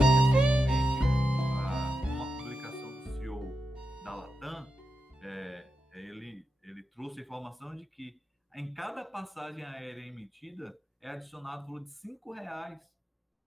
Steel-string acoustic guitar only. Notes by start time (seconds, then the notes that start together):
0.01 C3
0.69 C4
1.03 E3
1.39 E4
1.72 C4
2.04 D3
2.72 F#4
3.06 A3
3.41 F#4
3.75 F#4
4.08 D3
4.78 F#4
5.10 A3
5.46 F#4
5.78 E4
5.95 F#4